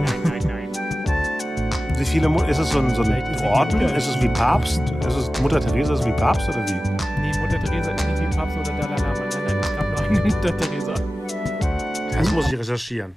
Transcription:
0.00 1.08 G3 medium
0.00 1.03 B3 medium
0.00 1.03 D4 medium
0.00 1.06 D4 medium
0.00 1.07 F#4 medium
0.00 1.03 A4 medium
0.00 1.03 B4 medium
0.00 1.08 B4 loud
0.00 0.37 F#5 medium
0.08 clap medium
0.08 high conga medium
0.08 cabasa medium
0.25 cabasa soft
0.40 kick medium
0.40 cabasa soft
0.74 1.05 G5 loud
0.74 cabasa medium
0.91 high conga medium
0.91 cabasa soft
1.04 1.21 D2 medium
1.04 6.30 D3 medium
1.04 2.33 A3 medium
1.04 6.30 A3 medium
1.04 6.30 C4 medium
1.04 2.34 D4 medium
1.04 6.30 E4 medium
1.04 2.35 F#4 medium
1.04 1.42 A5 loud
1.04 kick loud
1.04 cabasa soft
1.09 2.36 C5 loud
1.24 cabasa soft
1.40 2.06 F#5 loud
1.40 cabasa medium
1.57 1.70 A1 medium
1.57 cabasa soft
1.72 kick medium
1.72 clap medium
1.72 cabasa soft
1.89 2.03 D2 medium
1.89 high conga medium
2.05 2.67 D2 medium
2.05 5.64 F#5 loud
2.05 cabasa medium
2.23 low conga medium
2.23 cabasa soft
2.36 3.65 A3 medium
2.36 3.66 D4 medium
2.36 3.67 F#4 medium
2.36 kick loud
2.36 cabasa soft
2.40 3.68 C5 loud
2.56 cabasa soft
2.71 3.50 A1 medium
2.71 clap medium
2.71 high conga medium
2.71 cabasa medium
2.89 cabasa soft
3.04 kick medium
3.04 cabasa soft
3.38 cabasa medium
3.55 high conga medium
3.55 cabasa soft
3.68 3.85 D2 medium
3.68 4.97 A3 medium
3.68 4.98 D4 medium
3.68 4.99 F#4 medium
3.68 kick loud
3.68 cabasa soft
3.73 5.00 C5 loud
3.88 cabasa soft
4.03 cabasa medium
4.21 4.34 A1 medium
4.21 low conga medium
4.21 cabasa soft
4.36 kick medium
4.36 clap medium
4.36 cabasa soft
4.53 4.67 D2 medium
4.53 high conga medium
4.69 5.31 D2 medium
4.69 cabasa medium
4.87 low conga medium
4.87 cabasa soft
5.01 5.64 A3 medium
5.01 5.65 D4 medium
5.01 5.65 F#4 medium
5.01 5.65 C5 loud
5.01 kick loud
5.01 cabasa soft
5.20 cabasa soft
5.35 5.81 A1 medium
5.35 clap medium
5.35 high conga medium
5.35 cabasa medium
5.52 low conga medium
5.52 cabasa soft
5.67 5.97 A3 medium
5.67 5.97 D4 medium
5.67 5.97 F#4 medium
5.67 5.98 D5 medium
5.67 kick medium
5.67 high tom medium
5.67 cabasa soft
5.85 6.30 D2 medium
5.85 high tom medium
5.85 cabasa soft
5.99 6.29 A3 medium
5.99 6.30 D4 medium
5.99 6.30 F#4 medium
5.99 6.31 E5 medium
5.99 6.32 F#5 medium
5.99 low conga medium
5.99 cabasa medium
6.18 mid tom medium
6.18 high conga medium
6.18 cabasa soft
6.31 6.48 G1 medium
6.31 7.62 F#3 medium
6.31 7.61 G3 medium
6.31 11.57 B3 medium
6.31 7.61 D4 medium
6.31 11.58 D4 medium
6.31 11.57 A4 medium
6.31 11.57 B4 medium
6.31 6.96 G5 loud
6.31 kick loud
6.31 cabasa soft
6.36 7.63 B4 medium
6.52 cabasa soft
6.67 cabasa medium
6.84 6.97 G2 medium
6.84 cabasa soft
7.00 7.68 A5 medium
7.00 kick medium
7.00 clap medium
7.00 cabasa soft
7.17 7.30 G1 medium
7.17 high conga medium
7.33 7.95 G1 medium
7.33 cabasa medium
7.50 low conga medium
7.50 cabasa soft
7.63 8.94 F#3 medium
7.63 8.93 G3 medium
7.63 8.93 D4 medium
7.63 8.34 G5 medium
7.63 kick loud
7.63 cabasa soft
7.68 8.95 B4 loud
7.83 cabasa soft
7.99 8.77 D2 medium
7.99 clap medium
7.99 high conga medium
7.99 cabasa medium
8.16 cabasa soft
8.31 8.99 F#5 medium
8.31 kick medium
8.31 cabasa soft
8.65 cabasa medium
8.82 high conga medium
8.82 cabasa soft
8.95 9.12 G1 medium
8.95 10.25 G3 medium
8.95 10.25 D4 medium
8.95 10.26 F#4 medium
8.95 11.02 D5 loud
8.95 kick loud
8.95 cabasa soft
9.00 10.27 B4 loud
9.15 cabasa soft
9.31 cabasa medium
9.48 9.61 G2 medium
9.48 cabasa soft
9.63 kick loud
9.63 clap medium
9.63 cabasa soft
9.81 9.94 G1 loud
9.81 high conga loud
9.96 10.58 G1 medium
9.96 cabasa medium
10.14 low conga medium
10.14 cabasa soft
10.27 11.57 G3 medium
10.27 11.57 D4 medium
10.27 11.58 F#4 medium
10.27 kick loud
10.27 cabasa soft
10.32 11.59 B4 loud
10.47 cabasa soft
10.63 clap medium
10.63 high conga medium
10.63 cabasa medium
10.80 cabasa soft
10.95 kick loud
10.95 cabasa soft
11.23 11.31 F#5 medium
11.29 11.63 E5 medium
11.29 cabasa medium
11.46 high conga medium
11.46 cabasa soft
11.59 11.76 D2 medium
11.59 12.51 D3 medium
11.59 12.51 A3 medium
11.59 12.51 C4 medium
11.59 12.51 D4 medium
11.59 12.51 E4 medium
11.59 12.51 F#4 medium
11.59 12.23 F#5 loud
11.59 kick loud
11.59 cabasa soft
11.64 12.51 C5 loud
11.79 cabasa soft
11.95 cabasa medium
12.12 12.25 A1 medium
12.12 cabasa soft
12.22 12.30 B5 medium
12.27 12.51 A5 loud
12.27 kick loud
12.27 clap medium
12.27 cabasa soft
12.45 12.51 D2 loud
12.45 high conga medium

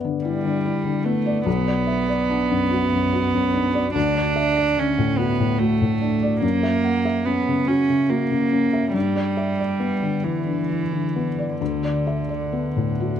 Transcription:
0.00 1.43 G2 soft
0.00 0.16 B3 soft
0.00 1.26 D5 soft
0.00 1.49 E5 soft
0.04 0.37 D3 soft
0.24 1.06 G3 medium
0.24 0.57 E4 soft
0.45 0.77 D3 soft
0.65 0.98 E4 soft
0.85 1.18 D3 soft
1.04 1.46 A3 medium
1.04 1.38 B3 soft
1.26 1.47 D5 soft
1.46 3.91 B1 soft
1.46 3.92 B3 medium
1.67 2.01 D5 soft
1.87 2.09 E5 soft
2.09 2.42 D5 soft
2.30 2.63 D4 soft
2.51 2.84 F#2 soft
2.71 3.04 F#4 soft
2.93 3.26 F#2 soft
3.13 3.46 F#4 soft
3.34 3.67 F#2 soft
3.54 3.87 D4 soft
3.74 3.95 D5 soft
3.95 6.38 D2 soft
3.95 4.81 D4 medium
4.15 4.48 D5 soft
4.36 4.57 E5 soft
4.57 4.90 D5 soft
4.77 5.10 D3 soft
4.77 5.19 C#4 medium
4.98 5.31 A2 soft
5.17 5.60 B3 medium
5.17 5.52 F#4 soft
5.40 5.73 A2 soft
5.59 6.41 A3 medium
5.59 5.93 F#4 soft
5.81 6.14 A2 soft
6.01 6.34 D4 soft
6.23 6.43 D5 soft
6.42 8.90 F#2 soft
6.42 7.27 A#3 medium
6.63 6.97 E5 soft
6.84 7.05 F#5 soft
7.05 7.39 E5 soft
7.25 7.69 B3 medium
7.25 7.60 C#4 soft
7.48 7.81 C#3 soft
7.67 8.11 C#4 medium
7.67 8.02 F#4 soft
7.89 8.23 C#3 soft
8.10 8.94 A#3 medium
8.10 8.44 F#4 soft
8.31 8.65 C#3 soft
8.52 8.86 C#4 soft
8.73 8.95 E5 soft
8.94 11.56 G2 soft
8.94 10.26 G3 medium
9.15 9.50 D5 soft
9.37 9.59 E5 soft
9.59 9.94 D5 soft
9.80 10.15 B3 soft
10.02 10.38 D3 soft
10.24 11.60 E3 medium
10.24 10.60 E4 soft
10.46 10.83 D3 soft
10.69 11.05 E4 soft
10.92 11.28 D3 soft
11.16 11.52 B3 soft
11.39 11.61 D5 soft
11.61 13.19 D2 soft
11.61 13.19 D3 soft
11.83 12.20 D5 soft
12.07 12.30 E5 soft
12.29 12.66 D5 soft
12.53 12.89 B3 soft
12.76 13.13 A2 soft
13.00 13.19 F#4 soft

